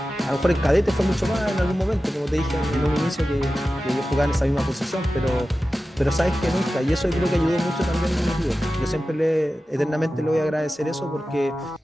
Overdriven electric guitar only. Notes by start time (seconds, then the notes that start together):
0.09 G#3
0.19 C#3
0.55 E3
0.89 B2
1.01 C#3
1.24 C#3
1.47 C#3
1.58 C#3
2.39 E3
2.50 C#3
2.62 E3
2.73 B2
2.86 B2
2.97 F#3
3.20 C#4
3.43 C#3
3.55 C#3
3.78 G#3
3.89 C#3
4.25 E3
4.58 E3
4.94 F#3
5.28 C#3
6.09 E3
6.20 C#3
6.32 E3
6.43 B2
6.55 B2
6.66 F#3
6.89 C#4
7.12 C#3
7.24 C#3
7.47 G#3
7.58 C#3
7.94 E3
8.28 E3
8.63 F#3
8.97 C#3
9.78 E3
9.89 C#3
10.02 E3
10.12 B2
10.24 B2
10.35 F#3
10.58 C#4
10.81 C#3
10.94 C#3
11.17 G#3
11.28 C#3
11.63 E3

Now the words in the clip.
a lo mejor en cadete fue mucho más en algún momento, como te dije en, un inicio que, que, yo jugaba en esa misma posición, pero, pero sabes que nunca, y eso yo creo que ayudó mucho también mi tío. Yo siempre le, eternamente le voy a agradecer eso porque